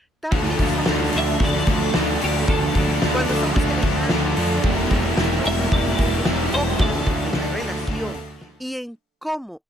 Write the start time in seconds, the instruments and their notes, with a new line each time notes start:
0.32 picked electric bass D2, overdriven electric guitar D3 F3 D4 F4 A4, distorted electric guitar D3 A3 D4, ambient pad A4 D5 F5 D6, kick, open hi-hat
0.59 picked electric bass D2, distorted electric guitar D3 A3 D4, overdriven electric guitar D4 F4 A4, kick, open hi-hat
0.85 picked electric bass D2, overdriven electric guitar D3 F3 D4 F4 A4, distorted electric guitar D3 A3 D4, snare, open hi-hat
1.12 picked electric bass D2, distorted electric guitar D3 A3 D4, overdriven electric guitar D4 F4 A4, open hi-hat
1.18 clean electric guitar E5
1.40 picked electric bass D2, overdriven electric guitar D3 D4 F4 A4, distorted electric guitar D3 A3 D4, kick, open hi-hat
1.44 clean electric guitar D5
1.66 picked electric bass D2, distorted electric guitar D3 A3 D4, overdriven electric guitar D4 F4 A4, kick, open hi-hat
1.94 picked electric bass D2, overdriven electric guitar D3 F3 D4 F4 A4, distorted electric guitar D3 A3 D4, snare, open hi-hat
2.21 picked electric bass D2, distorted electric guitar D3 A3 D4, overdriven electric guitar D4 F4 A4, clean electric guitar G4, open hi-hat
2.47 picked electric bass D2, overdriven electric guitar D3 F3 D4 F4 A4, distorted electric guitar D3 A3 D4, clean electric guitar A4, kick, open hi-hat
2.75 picked electric bass D2, distorted electric guitar D3 A3 D4, overdriven electric guitar F4 A4, kick, open hi-hat
2.79 overdriven electric guitar D4
3.02 picked electric bass D2, overdriven electric guitar D3 F3 D4 F4 A4, distorted electric guitar D3 A3 D4, snare, open hi-hat
3.28 picked electric bass D2, distorted electric guitar D3 A3, overdriven electric guitar D4 F4 A4, open hi-hat
3.32 distorted electric guitar D4
3.55 picked electric bass D2, overdriven electric guitar D3 D4 F4 A4, distorted electric guitar D3 A3 D4, kick, open hi-hat
3.82 picked electric bass D2, distorted electric guitar D3 A3 D4, overdriven electric guitar D4 F4 A4, kick, open hi-hat
4.09 picked electric bass D2, overdriven electric guitar D3 F3 D4 F4 A4, distorted electric guitar D3 A3 D4, snare, open hi-hat
4.36 picked electric bass F2, distorted electric guitar D3 A3 D4, overdriven electric guitar D4 F4 A4, open hi-hat
4.63 picked electric bass E1, overdriven electric guitar E2 E3 G3 A#3 E4 G4, distorted electric guitar E2 B2 E3, ambient pad A#4 E5 G5 E6, kick, open hi-hat
4.68 overdriven electric guitar A#4
4.90 picked electric bass E1, distorted electric guitar E2 B2 E3, overdriven electric guitar G3 E4 G4 A#4, kick, open hi-hat
4.95 overdriven electric guitar A#3
5.17 picked electric bass E1, distorted electric guitar E2 B2 E3, overdriven electric guitar G3 A#3 E4 G4 A#4, snare, open hi-hat
5.44 picked electric bass E1, distorted electric guitar E2 B2 E3, overdriven electric guitar G3 A#3 E4 G4 A#4, clean electric guitar E5, open hi-hat
5.71 picked electric bass E1, overdriven electric guitar E2 E3 G3 A#3 E4 A#4, distorted electric guitar E2 B2 E3, clean electric guitar D5, kick, open hi-hat
5.98 picked electric bass E1, distorted electric guitar E2 B2 E3, overdriven electric guitar G3 A#3 E4 A#4, kick, open hi-hat
6.25 picked electric bass E1, distorted electric guitar E2 B2 E3, overdriven electric guitar G3 A#3 E4 G4 A#4, snare, open hi-hat
6.52 picked electric bass E1, distorted electric guitar E2 B2 E3, overdriven electric guitar G3 E4 G4 A#4, clean electric guitar C5, open hi-hat
6.56 overdriven electric guitar A#3
6.79 picked electric bass D2, distorted electric guitar D3 A3 D4, overdriven electric guitar D3 F3 D4 F4, ambient pad A4 F5 D6, clean electric guitar D5, kick, open hi-hat
6.83 overdriven electric guitar A4
7.06 picked electric bass D2, distorted electric guitar D3 A3 D4, overdriven electric guitar F4 A4, kick, open hi-hat
7.11 overdriven electric guitar D4
7.33 picked electric bass D2, distorted electric guitar D3 A3 D4, overdriven electric guitar D3 F3 D4 F4, snare, open hi-hat
7.38 overdriven electric guitar A4
7.60 picked electric bass D2, distorted electric guitar D3 A3 D4, overdriven electric guitar F4 A4, open hi-hat
7.64 overdriven electric guitar D4
7.87 picked electric bass D2, overdriven electric guitar D3 D4 F4, distorted electric guitar D3 A3 D4, kick, open hi-hat
7.91 overdriven electric guitar A4
8.14 picked electric bass D2, distorted electric guitar D3 A3 D4, overdriven electric guitar F4 A4, open hi-hat
8.18 overdriven electric guitar D4
8.41 picked electric bass D2, overdriven electric guitar D3 F3 D4 F4 A4, distorted electric guitar D3 A3 D4, snare, open hi-hat
8.68 picked electric bass D2, distorted electric guitar D3 A3 D4, overdriven electric guitar D4 F4 A4, open hi-hat